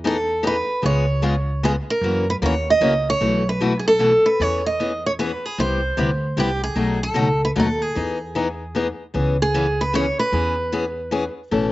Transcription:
Already playing: E2
0.04 E3 B3 D#4 G#4 A4
0.43 E3 B3 D#4 G#4
0.47 B4
0.82 C#2 C#3 G#3 B3 F4 G#4 C#5
1.22 C#3 G#3 B3 F4 G#4
1.63 C#3 G#3 B3 F4 G#4
1.90 A#4
2.01 F#2 C#3 E3 A#3 C#4 F#4
2.30 B4
2.42 D#2 C#3 E3 A#3 C#4 F#4 C#5
2.70 D#5
2.81 C#2 C#3 E3 A#3 C#4 F#4
3.10 C#5
3.21 B1 B2 E3 A3 E4 F#4
3.49 B4
3.61 B2 E3 A3 E4 F#4
3.79 G#4
3.88 A4
3.99 B2 E3 A3 E4 F#4
4.26 B4
4.40 E2 E3 B3 C#4 G#4 C#5
4.66 D#5
4.80 E3 B3 C#4 G#4
5.06 C#5
5.19 E3 B3 C#4 G#4 B4
5.45 G#4
5.58 C2 C3 G3 B3 E4 G4 C5
5.97 D2 C3 G3 B3 E4 G4
6.37 C2 C3 G3 B3 E4 G4
6.64 G#4
6.75 B1 B2 F#3 A3 D#4 F#4
7.03 A4
7.14 C#2 B2 F#3 A3 D#4 F#4
7.45 B4
7.56 D#2 B2 F#3 A3 D#4 F#4
7.60 A4
7.82 G#4
7.95 E2 E3 B3 D#4 G#4
8.35 E3 B3 D#4 G#4
8.75 E3 B3 D#4 G#4
9.14 C#2 C#3 E3 B3 C#4 G#4
9.42 G#4
9.54 C#3 E3 B3 C#4 G#4
9.81 B4
9.93 C#3 E3 B3 C#4 G#4 C#5
10.19 B4
10.32 E2 E3 B3 C#4 G#4
10.72 E3 B3 C#4 G#4
11.11 E3 B3 C#4 G#4
11.51 A1 B2 E3 A3 C#4 A4

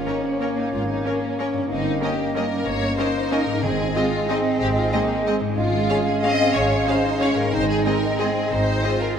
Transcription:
Already playing: G#2 G#3 A#3 C#4 C#5
0.06 A#3 C#4 D#4 A#4 C#5
0.25 C4
0.41 A#3 C#4 A#4 C#5
0.58 D#4
0.73 G#1 G#3 F4
0.89 D#4
1.05 A#3 C#4 A#4 C#5
1.39 A#3 C#4 A#4 C#5
1.53 G2
1.58 A#3
1.63 C#4
1.67 D#4 D#5
1.71 G1 A#3 C4 C#4 D#4
2.02 A#3 C#4 G4 A#4 D#5
2.34 G3 A#3 C#4 A#4 D#5
2.67 G1 A#3 C#5
2.97 A#3 C#4 D#4 A#4 C5 D#5
3.31 A#3 C#4 A#4 D#5
3.46 G#2
3.51 G#3
3.55 C4
3.60 G#2 G#3 C4 D#4 G#4
3.64 G#1 C4 D#5
3.95 G#3 C4 F4 G#4 D#5
4.28 G#3 C4 D#4 G#4 D#5
4.60 G#1 G4
4.77 F4
4.92 G#3 A#3 C4 D#4 G#4 D#5
5.26 G#3 C4 G#4 D#5
5.40 G#2
5.45 G#3
5.49 C#4
5.54 G#1 G#3 C#4 F4 G#4 F5
5.89 G#3 C#4 G#4 F5
6.06 G#4
6.22 G#3 C4 C#4 G#4 D#5 F5
6.54 G#1 C#4 C#5
6.87 G#3 C#4 D#4 G#4 C5 F5
7.20 G#3 C#4 G#4 C#5 F5
7.35 G#2 A#4
7.39 G#3
7.44 D#4
7.48 G#4
7.52 G#1 G#3 C4 D#4 C5 D#5
7.70 G#4
7.84 G#3 C4 D#4 G#4 A#4 D#5
8.19 G#3 C4 D#4 G#4 D#5
8.51 G#1 D#4 C5
8.83 G#3 C4 D#4 F4 G#4 D#5
9.01 A#4

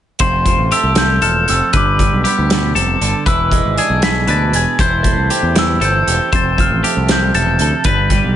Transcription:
0.19 F1 F2 C5 C6, kick, closed hi-hat
0.45 F3, kick, closed hi-hat
0.59 A1
0.72 A3 G4 E6, closed hi-hat
0.83 C2
0.95 G6, snare, closed hi-hat
1.22 E1 A4 F6, closed hi-hat
1.48 F1 F2 E6, closed hi-hat
1.73 G1 G2 B4 D6, kick, closed hi-hat
1.99 G3, kick, closed hi-hat
2.13 B1
2.24 B3 G4, closed hi-hat
2.38 D2
2.50 B2, snare, closed hi-hat
2.75 F1 C3 A4, closed hi-hat
3.01 G1 D3, closed hi-hat
3.26 E1 E3 B4 E6, kick, closed hi-hat
3.52 G#3, kick, closed hi-hat
3.66 G#1
3.78 D4 G#4 G#6, closed hi-hat
3.90 B1
4.02 B2 B6, snare, closed hi-hat
4.27 D2 D4 B4 A6, closed hi-hat
4.52 E1 G#4 G#6, closed hi-hat
4.79 E1 E3 C5 G6, kick, closed hi-hat
5.03 A3, kick, closed hi-hat
5.17 C2
5.30 C4 G4, closed hi-hat
5.43 E2
5.55 E3 E6, snare, closed hi-hat
5.80 G1 C4 A4, closed hi-hat
5.85 G6
6.07 E1 G4, closed hi-hat
6.33 F1 F2 C5 A6, kick, closed hi-hat
6.58 F3 F6, kick, closed hi-hat
6.70 A1
6.83 A3 G4, closed hi-hat
6.97 C2
7.08 C3 G6, snare, closed hi-hat
7.34 E1 A3 A4 A6, closed hi-hat
7.59 D2 A4, closed hi-hat
7.84 G1 G2 B4, kick, closed hi-hat
7.89 B6
8.10 G3, kick, closed hi-hat
8.24 B1

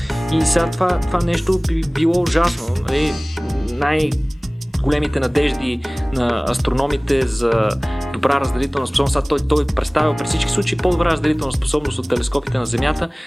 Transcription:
0.10 A#1 F3 A#3 D4 G#4, cross-stick, mid tom, open hi-hat
0.28 shaker
0.41 A#1 F3 A#3 D4 G#4, kick, shaker
0.59 shaker
0.72 shaker
0.89 G#1 F3 A#3 D4 G#4, kick, cross-stick, shaker
1.02 kick, shaker
1.20 mid tom, shaker
1.34 G#1, cross-stick, open hi-hat
1.52 shaker
1.64 kick, shaker
1.82 F1, shaker
1.96 cross-stick, mid tom, shaker
2.13 C2, shaker
2.26 kick, snare, shaker
2.44 A#1, snare, shaker
2.57 open hi-hat, shaker
2.68 floor tom
2.75 A#1, shaker
2.88 D#2 D#3 A#3 D4 G4, kick, crash, shaker
3.06 shaker
3.37 D#3 A#3 D4 G4, cross-stick, shaker
3.49 kick, shaker
3.68 shaker
3.82 cross-stick
3.99 C2, shaker
4.12 kick, shaker
4.30 shaker
4.43 A#1, shaker
4.61 shaker
4.74 C2, kick, shaker
4.92 shaker
5.05 D2, cross-stick
5.23 shaker
5.36 D#2 D#3 A#3 D4 G4, kick, shaker
5.54 shaker
5.84 D#3 A#3 D4 G4, cross-stick, shaker
5.97 kick, shaker
6.15 shaker
6.29 cross-stick
6.46 C2, shaker
6.59 kick, shaker
6.78 shaker
6.90 A#1, cross-stick, shaker
7.09 shaker
7.21 kick, cross-stick, shaker
7.39 shaker
7.52 C2, cross-stick, mid tom
7.71 shaker
7.83 F2 F3 C4 D#4 G#4, kick, shaker
8.01 shaker
8.32 F3 C4 D#4 G#4, cross-stick, shaker
8.44 kick, shaker
8.63 shaker
8.77 cross-stick
8.94 C2, shaker
9.07 kick, shaker
9.25 shaker
9.38 C2, shaker
9.56 shaker
9.69 D#2, kick, shaker
9.86 shaker
9.99 A#1 F3 A#3 D4 G#4, cross-stick, mid tom
10.18 shaker
10.30 A#1 F3 A#3 D4 G#4, kick, shaker
10.48 shaker
10.62 shaker
10.79 F3 A#3 D4 G#4, kick, cross-stick, shaker
10.92 kick, shaker
11.10 mid tom, shaker
11.24 cross-stick
11.41 F1, shaker
11.54 kick, shaker
11.72 shaker
11.85 F2, cross-stick, mid tom, shaker
12.04 shaker
12.16 kick, cross-stick, shaker
12.34 shaker
12.47 A#1, cross-stick, mid tom, shaker
12.65 shaker
12.78 D#2 D#3 A#3 D4 G4, kick, shaker
12.96 shaker

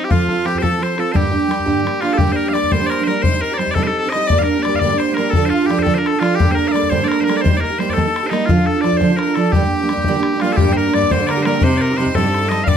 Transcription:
Already playing: D#4
0.04 G4
0.09 F3 C4 F4 A4, bodhran
0.20 bodhran
0.28 C4 F4 A4, bodhran
0.44 F3 C4 F4 G4 A4, bodhran
0.55 C5, bodhran
0.62 F3 C4 F4 A4, bodhran
0.79 F3 C4 F4 A4 C5, bodhran
0.96 C4 F4 A4, bodhran
1.12 G2 D3 G3 A#3 D4 G4 C5, bodhran
1.25 bodhran
1.31 G3 A#3 D4 G4, bodhran
1.48 G3 A#3 D4 G4, bodhran
1.60 bodhran
1.66 G2 D3 G3 A#3 D4 G4, bodhran
1.84 G3 A#3 D4 G4, bodhran
2.01 G3 A#3 D4 F4 G4, bodhran
2.13 A4
2.17 G2 D3 G3 A#3 D4 G4, bodhran
2.28 G3 A#3 D4 G4
2.32 A#4 C5
2.38 bodhran
2.46 G3 A#3 D4 G4 F5
2.53 G3 A#3 D4 D5, bodhran
2.57 G4
2.64 bodhran
2.71 G2 D3 G3 A#3 D4 G4 C5, bodhran
2.81 G3 A#3 D4 G4
2.86 A#4 D5
2.92 bodhran
2.99 G3 A#3 D4 G4
3.04 G3 A#4 C5
3.08 A#3 D4 G4
3.22 C3 C5, bodhran
3.26 G3 C4 D#4 G4
3.34 C4 D#4 G4
3.41 A#4, bodhran
3.51 C4 D#4 G4 D5
3.58 G3 C4 D#4 G4 C5, bodhran
3.68 D5, bodhran
3.74 C3 G3 C4 D#4 A4, bodhran
3.79 G4
3.83 D#4 G4 C5
3.87 C4 A4
3.98 A4
4.03 C4 D#4 G4
4.10 G3 D#5, bodhran
4.14 C4 D#4 G4
4.27 G2 D5, bodhran
4.31 D3 G3 A#3 D4 G4
4.38 G3 A#3 D4 G4 F5
4.43 A#4
4.48 bodhran
4.57 G3 A#3 D4 G4
4.63 G3 D5, bodhran
4.67 A#3 D4 G4
4.74 F5, bodhran
4.79 G2 D3 D5, bodhran
4.84 G3 A#3 D4 G4
4.91 G3 A#3 D4 G4
4.98 C5, bodhran
5.09 G3 A#3 D4 G4
5.14 G3 A#4, bodhran
5.19 A#3 D4 G4
5.30 A4, bodhran
5.35 D3 F3 D4 F4 A4
5.45 D4 F4 A4 C5
5.50 F4, bodhran
5.54 F4
5.62 D4 F4 A4
5.66 F3 G4
5.70 D4 F4 G4 A4, bodhran
5.78 C5, bodhran
5.83 D3 F3 D4 A4, bodhran
5.87 F4 A4
5.94 D4 F4 A4 A#4 C5
6.06 A4, bodhran
6.10 A4
6.15 D4 F4
6.20 F3 D4 F4, bodhran
6.24 A4
6.35 G2 G4
6.39 D3 G3 A#3 D4 A4, bodhran
6.48 G3 A#3 D4 A4 C5
6.55 A#4, bodhran
6.66 G3 A#3 D4 A4 F5
6.72 G3 A#3 D5, bodhran
6.76 D4 A4
6.83 bodhran
6.90 G2 D3 G3 A#3 D4 A4 C5, bodhran
7.01 G3 A#3 D4 A4 D5
7.08 A#4, bodhran
7.18 G3 A#3 D4 A4 C5
7.24 G3 A#4
7.29 A#3 D4 A4, bodhran
7.37 D5
7.41 D#3 G3 C5
7.45 A#3 D#4 G4, bodhran
7.52 A#3 D#4 G4
7.57 A#4 D5
7.63 A#4, bodhran
7.70 A#3 D#4 G4
7.79 G3 A#3 D#4 G4 C5, bodhran
7.89 D5, bodhran
7.93 D#3 G3 A#3 A4
7.98 D#4 G4, bodhran
8.06 A#3 D#4 G4
8.16 bodhran
8.23 A#3 D#4 G4 C5
8.30 G3 A#3 D#4, bodhran
8.34 G4
8.45 D3 F4, bodhran
8.49 F3 D4 F4 A4
8.57 D4 F4 A4
8.66 A4, bodhran
8.74 D4 F4 A4
8.81 F3 D4 D5, bodhran
8.85 F4 A4
8.93 bodhran
8.97 D3 C5, bodhran
9.01 F3 D4 F4 A4 C5
9.10 D4 F4 A4
9.16 A#4, bodhran
9.21 A#4
9.27 D4 F4 A4
9.35 F3 D4 F4 A4, bodhran
9.39 A4
9.52 G2 D3 G3 A#3 D4 G4, bodhran
9.63 G3 A#3 D4 G4
9.72 bodhran
9.81 G3 A#3 D4 G4
9.89 G3 A#3 D4 G4, bodhran
9.97 bodhran
10.04 G2 D3 G3, bodhran
10.08 A#3 D4 G4
10.17 G3 A#3 D4 G4
10.23 bodhran
10.34 G3 A#3 D4 G4
10.40 G3 A#3 F4, bodhran
10.44 D4 G4
10.53 G4 A4
10.58 G2 D3 G3 A#3 D4 G4, bodhran
10.68 G3 A#3 D4 G4
10.73 C5
10.77 A#4, bodhran
10.86 G3 A#3 D4 G4
10.94 G2 G3 A#3 D4 G4 D5, bodhran
11.02 bodhran
11.10 G2 D3 G3 A#3 D4 G4 C5, bodhran
11.20 G3 A#3 D4 G4
11.27 A#4 D5, bodhran
11.37 G3 A#3 D4 G4
11.43 G3 A#3 A#4 C5, bodhran
11.47 D4 G4
11.62 C3 G3 C4 D#4 G4 C5, bodhran
11.71 C4 D#4 G4
11.77 A#4 D5, bodhran
11.91 C4 D#4 G4
11.97 C3 G3 C4 D#4 C5, bodhran
12.01 G4
12.06 bodhran
12.15 G2 C3 G3 C4 D#4 G4 A4, bodhran
12.26 C4 D#4 G4
12.34 bodhran
12.42 C4 D#4 G4
12.49 G3 C4 D#4 D#5, bodhran
12.54 G4
12.64 G2 D3 G3 D5 F5, bodhran
12.68 A#3 D4 G4 D5

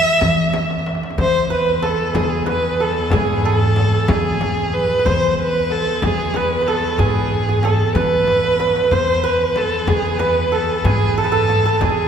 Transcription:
Already playing: G4 A4 C5 D5 E5
0.21 E3, frame drum, tombak dum
0.54 tombak tek, frame drum
0.63 tombak ka
0.70 tombak tek
0.79 tombak ka
0.86 tombak tek
0.95 tombak ka
1.03 tombak tek
1.10 tombak ka
1.18 E2 C5, frame drum, tombak dum
1.50 B4
1.82 A4, tombak tek, frame drum
2.14 E2 G#4, tombak dum, frame drum
2.23 A4
2.30 G#4
2.46 B4, tombak tek, frame drum
2.80 A4
3.10 G#2 G#4, tombak dum, frame drum
3.44 G#4 A4
3.55 A4
3.76 tombak tek, frame drum
4.08 E2 G#4, frame drum, tombak dum
4.41 tombak tek, frame drum
4.73 B4
4.99 B4
5.05 E2 C5, tombak dum, frame drum
5.30 C5
5.39 B4
5.70 A4, tombak tek
6.02 E2 G#4, frame drum, tombak dum
6.34 B4, tombak tek, frame drum
6.61 B4
6.67 A4
6.98 G#2 G#4, frame drum, tombak dum
7.31 tombak ka
7.49 G#4
7.63 A4, tombak tek, frame drum
7.95 E2 B4, tombak dum, frame drum
8.27 tombak tek, frame drum
8.35 tombak ka
8.43 tombak tek
8.51 tombak ka
8.59 B4, tombak tek
8.67 tombak ka
8.76 tombak tek
8.84 tombak ka
8.91 E2 C5, tombak dum, frame drum
9.24 B4
9.56 A4, tombak tek, frame drum
9.87 E2 G#4, frame drum, tombak dum
10.19 B4, tombak tek, frame drum
10.52 A4
10.84 G#2 G#4, tombak dum, frame drum
11.17 A4
11.24 B4
11.32 A4
11.49 tombak tek, frame drum
11.66 A4
11.74 A4
11.81 E2 G#4, frame drum, tombak dum

